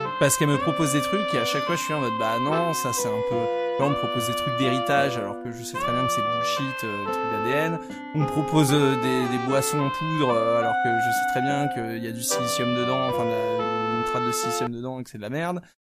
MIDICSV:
0, 0, Header, 1, 3, 480
1, 0, Start_track
1, 0, Tempo, 816327
1, 29, Time_signature, 4, 2, 24, 8
1, 8626, End_track
2, 0, Start_track
2, 0, Title_t, "Harmonica"
2, 0, Program_c, 0, 22
2, 35, Note_on_c, 0, 72, 83
2, 316, Note_off_c, 0, 72, 0
2, 319, Note_on_c, 0, 74, 99
2, 995, Note_on_c, 0, 72, 88
2, 1004, Note_off_c, 0, 74, 0
2, 1280, Note_off_c, 0, 72, 0
2, 1285, Note_on_c, 0, 72, 86
2, 1460, Note_off_c, 0, 72, 0
2, 1477, Note_on_c, 0, 67, 58
2, 1477, Note_on_c, 0, 69, 58
2, 1477, Note_on_c, 0, 72, 83
2, 1513, Note_off_c, 0, 67, 0
2, 1518, Note_off_c, 0, 69, 0
2, 1759, Note_on_c, 0, 71, 86
2, 1768, Note_off_c, 0, 72, 0
2, 2238, Note_off_c, 0, 71, 0
2, 2243, Note_on_c, 0, 74, 84
2, 3177, Note_off_c, 0, 74, 0
2, 3384, Note_on_c, 0, 74, 100
2, 3872, Note_on_c, 0, 72, 93
2, 3881, Note_off_c, 0, 74, 0
2, 4151, Note_on_c, 0, 69, 76
2, 4160, Note_off_c, 0, 72, 0
2, 4634, Note_off_c, 0, 69, 0
2, 4823, Note_on_c, 0, 68, 73
2, 5093, Note_off_c, 0, 68, 0
2, 5107, Note_on_c, 0, 69, 79
2, 5442, Note_off_c, 0, 69, 0
2, 5442, Note_on_c, 0, 67, 79
2, 5568, Note_off_c, 0, 67, 0
2, 5577, Note_on_c, 0, 69, 77
2, 5766, Note_on_c, 0, 72, 91
2, 5775, Note_off_c, 0, 69, 0
2, 6059, Note_on_c, 0, 74, 82
2, 6067, Note_off_c, 0, 72, 0
2, 6247, Note_on_c, 0, 78, 99
2, 6255, Note_off_c, 0, 74, 0
2, 7026, Note_off_c, 0, 78, 0
2, 7235, Note_on_c, 0, 67, 59
2, 7235, Note_on_c, 0, 71, 59
2, 7235, Note_on_c, 0, 74, 85
2, 7274, Note_off_c, 0, 67, 0
2, 7277, Note_off_c, 0, 71, 0
2, 7706, Note_on_c, 0, 71, 91
2, 7715, Note_off_c, 0, 74, 0
2, 7998, Note_on_c, 0, 69, 79
2, 8007, Note_off_c, 0, 71, 0
2, 8626, Note_off_c, 0, 69, 0
2, 8626, End_track
3, 0, Start_track
3, 0, Title_t, "Steel-string acoustic guitar"
3, 0, Program_c, 1, 25
3, 27, Note_on_c, 1, 38, 76
3, 37, Note_on_c, 1, 62, 57
3, 314, Note_on_c, 1, 60, 58
3, 470, Note_off_c, 1, 38, 0
3, 501, Note_on_c, 1, 38, 60
3, 788, Note_off_c, 1, 62, 0
3, 790, Note_on_c, 1, 59, 54
3, 891, Note_off_c, 1, 59, 0
3, 891, Note_on_c, 1, 62, 46
3, 947, Note_off_c, 1, 38, 0
3, 985, Note_off_c, 1, 60, 0
3, 985, Note_on_c, 1, 38, 66
3, 992, Note_on_c, 1, 60, 52
3, 1429, Note_off_c, 1, 38, 0
3, 1458, Note_on_c, 1, 38, 60
3, 1461, Note_on_c, 1, 66, 57
3, 1751, Note_off_c, 1, 62, 0
3, 1758, Note_on_c, 1, 62, 57
3, 1905, Note_off_c, 1, 38, 0
3, 1922, Note_off_c, 1, 66, 0
3, 1928, Note_off_c, 1, 60, 0
3, 1946, Note_on_c, 1, 43, 73
3, 1948, Note_off_c, 1, 62, 0
3, 1950, Note_on_c, 1, 65, 56
3, 2235, Note_on_c, 1, 59, 55
3, 2390, Note_off_c, 1, 43, 0
3, 2434, Note_on_c, 1, 43, 68
3, 2714, Note_off_c, 1, 65, 0
3, 2721, Note_on_c, 1, 65, 56
3, 2873, Note_off_c, 1, 43, 0
3, 2908, Note_off_c, 1, 59, 0
3, 2911, Note_on_c, 1, 43, 66
3, 2918, Note_on_c, 1, 59, 52
3, 3352, Note_off_c, 1, 43, 0
3, 3390, Note_on_c, 1, 41, 60
3, 3672, Note_off_c, 1, 41, 0
3, 3674, Note_on_c, 1, 40, 66
3, 3848, Note_off_c, 1, 65, 0
3, 3850, Note_off_c, 1, 59, 0
3, 3866, Note_off_c, 1, 40, 0
3, 3868, Note_on_c, 1, 38, 74
3, 3872, Note_on_c, 1, 62, 57
3, 4161, Note_on_c, 1, 60, 53
3, 4310, Note_off_c, 1, 38, 0
3, 4347, Note_on_c, 1, 38, 71
3, 4640, Note_off_c, 1, 62, 0
3, 4643, Note_on_c, 1, 62, 55
3, 4789, Note_off_c, 1, 38, 0
3, 4826, Note_off_c, 1, 60, 0
3, 4828, Note_on_c, 1, 38, 71
3, 4828, Note_on_c, 1, 60, 52
3, 5270, Note_off_c, 1, 38, 0
3, 5306, Note_on_c, 1, 38, 60
3, 5309, Note_on_c, 1, 64, 58
3, 5437, Note_off_c, 1, 64, 0
3, 5437, Note_on_c, 1, 66, 44
3, 5593, Note_off_c, 1, 62, 0
3, 5596, Note_on_c, 1, 62, 59
3, 5749, Note_off_c, 1, 38, 0
3, 5765, Note_off_c, 1, 60, 0
3, 5778, Note_on_c, 1, 38, 78
3, 5780, Note_off_c, 1, 66, 0
3, 5782, Note_off_c, 1, 62, 0
3, 5784, Note_on_c, 1, 62, 56
3, 6066, Note_on_c, 1, 60, 55
3, 6225, Note_off_c, 1, 38, 0
3, 6258, Note_on_c, 1, 38, 64
3, 6557, Note_off_c, 1, 62, 0
3, 6560, Note_on_c, 1, 62, 51
3, 6705, Note_off_c, 1, 38, 0
3, 6744, Note_off_c, 1, 60, 0
3, 6756, Note_on_c, 1, 38, 63
3, 6759, Note_on_c, 1, 60, 55
3, 7194, Note_off_c, 1, 38, 0
3, 7244, Note_on_c, 1, 40, 58
3, 7522, Note_off_c, 1, 40, 0
3, 7525, Note_on_c, 1, 42, 62
3, 7692, Note_off_c, 1, 60, 0
3, 7711, Note_off_c, 1, 42, 0
3, 7713, Note_on_c, 1, 43, 66
3, 7716, Note_off_c, 1, 62, 0
3, 7718, Note_on_c, 1, 65, 52
3, 8009, Note_on_c, 1, 59, 60
3, 8154, Note_off_c, 1, 43, 0
3, 8196, Note_on_c, 1, 43, 68
3, 8482, Note_off_c, 1, 65, 0
3, 8484, Note_on_c, 1, 65, 61
3, 8626, Note_off_c, 1, 43, 0
3, 8626, Note_off_c, 1, 59, 0
3, 8626, Note_off_c, 1, 65, 0
3, 8626, End_track
0, 0, End_of_file